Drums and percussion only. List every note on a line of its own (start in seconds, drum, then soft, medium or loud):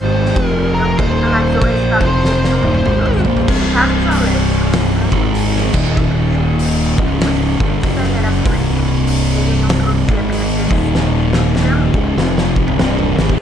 0.26 snare soft
0.36 kick loud
0.36 crash medium
0.99 kick loud
0.99 crash medium
1.62 kick loud
1.62 crash medium
2.01 kick loud
2.25 snare medium
2.44 snare medium
2.63 high tom medium
2.75 high tom medium
2.86 mid tom medium
3.06 mid tom medium
3.25 floor tom medium
3.37 floor tom medium
3.48 kick loud
3.48 crash loud
4.11 open hi-hat medium
4.73 snare loud
4.73 open hi-hat medium
5.12 kick loud
5.35 open hi-hat medium
5.56 snare soft
5.74 kick loud
5.74 crash loud
5.97 kick loud
6.59 open hi-hat medium
6.98 kick loud
7.21 snare loud
7.21 open hi-hat medium
7.60 kick loud
7.83 kick loud
7.83 open hi-hat medium
8.03 snare soft
8.45 kick loud
8.45 open hi-hat medium
9.07 open hi-hat medium
9.69 snare loud
9.69 open hi-hat medium
10.09 kick loud
10.32 open hi-hat medium
10.71 kick loud
10.95 snare medium
11.33 snare medium
11.56 snare medium
11.94 kick medium
12.18 snare medium
12.38 snare medium
12.56 kick medium
12.68 mid tom medium
12.79 snare loud
12.99 floor tom medium
13.19 snare loud
13.29 kick loud